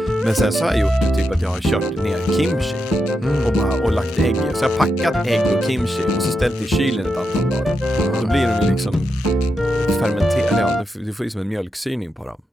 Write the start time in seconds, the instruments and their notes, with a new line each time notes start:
0.06 upright bass A2, clarinet A4, high conga, long guiro
0.23 clarinet C5
0.37 upright bass A2, upright piano C4 F4 A4, clarinet C5, high conga, short guiro
0.54 clarinet D5, short guiro
0.69 upright bass C2, clarinet E5, high conga, long guiro
1.01 upright piano C4 E4 G4, high conga, short guiro
1.18 short guiro
1.33 upright bass E2, high conga, long guiro
1.64 upright bass E2, upright piano C4 E4 G4, high conga, low conga, short guiro
1.81 trombone D3, clarinet C5, short guiro
1.96 upright bass F2, trombone A2, clarinet A4, high conga, long guiro
2.27 trombone A2, upright piano C4 F4 A4, clarinet A4, high conga, short guiro
2.43 trombone C3, clarinet C5, short guiro
2.60 upright bass A2, high conga, long guiro
2.91 upright bass A2, trombone F3, upright piano C4 F4 A4, clarinet D5, high conga, short guiro
3.06 trombone C3, clarinet C5, short guiro
3.22 upright bass C2, trombone C3, clarinet A#4, high conga, long guiro
3.54 trombone C3, upright piano C4 E4 G4, clarinet A#4, high conga, short guiro
3.71 short guiro
3.86 upright bass E2, high conga, long guiro
4.18 upright bass E2, upright piano C4 E4 G4, high conga, low conga, short guiro
4.34 trombone D3, clarinet C5, short guiro
4.50 upright bass F2, trombone A2, clarinet A4, high conga, long guiro
4.81 upright piano C4 F4 A4, high conga, short guiro
4.97 trombone C3, clarinet C5, short guiro
5.13 upright bass A2, trombone F3, clarinet F5, high conga, long guiro
5.30 trombone F3, clarinet D5
5.45 upright bass A2, upright piano C4 F4 A4, high conga, short guiro
5.61 trombone C3, clarinet C5, short guiro
5.76 upright bass F2, trombone A2, clarinet A4, high conga, long guiro
6.08 upright piano C4 F4 A4, high conga, short guiro
6.24 low conga, short guiro
6.39 upright bass A2, high conga, long guiro
6.71 upright bass A2, upright piano C4 F4 A4, high conga, low conga, short guiro
6.87 short guiro
7.03 upright bass F2, trombone A2, clarinet A4, long guiro
7.35 upright bass C2, upright piano C4 F4 A4, high conga, short guiro
7.50 trombone C3, clarinet C5, short guiro
7.65 upright bass C2, trombone F3, clarinet D5, low conga, long guiro
7.81 trombone C3, clarinet C5
7.98 upright bass F2, upright piano C4 F4 A4, high conga, short guiro
8.12 trombone C3, clarinet C5, short guiro
8.29 upright bass F2, trombone F3, clarinet F5, long guiro
8.61 upright bass C2, upright piano C4 F4 A4, high conga, short guiro
8.77 short guiro
8.92 upright bass C2, low conga, long guiro
9.24 upright bass C2, upright piano C4 F4 A4, high conga, short guiro
9.41 short guiro
9.57 upright bass A#1, trombone D3, clarinet A#4, long guiro
9.87 upright bass F2, upright piano D4 F4 A#4, high conga, short guiro
10.04 trombone D3, clarinet C5, short guiro
10.20 upright bass F2, trombone F3, clarinet D5, low conga, long guiro
10.50 upright bass A#1, trombone A#3, upright piano D4 F4 A#4, clarinet F5, high conga, short guiro
10.67 short guiro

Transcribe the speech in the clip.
Men sen så har jag gjort det typ att jag har kört ner kimchi Mm. och, bara, och lagt ägg i. Så har jag packat ägg och kimchi och så ställt i kylen ett antal dagar. Ah, Då blir de ju liksom fermenterade, eller ja, du får ju som liksom en mjölksyrning på dem.